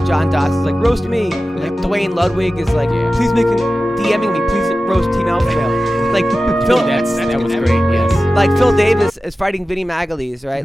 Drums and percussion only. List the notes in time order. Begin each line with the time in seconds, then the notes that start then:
0.40 closed hi-hat
0.85 kick, closed hi-hat
1.31 cross-stick, closed hi-hat
1.78 closed hi-hat
2.22 closed hi-hat
2.67 kick, closed hi-hat
3.13 closed hi-hat
3.58 closed hi-hat
4.04 cross-stick, closed hi-hat
4.50 closed hi-hat
4.94 kick, closed hi-hat
5.40 kick, closed hi-hat
5.86 closed hi-hat
6.30 closed hi-hat
6.76 cross-stick, closed hi-hat
7.22 closed hi-hat
7.66 closed hi-hat
8.11 kick, closed hi-hat
8.56 closed hi-hat
9.00 closed hi-hat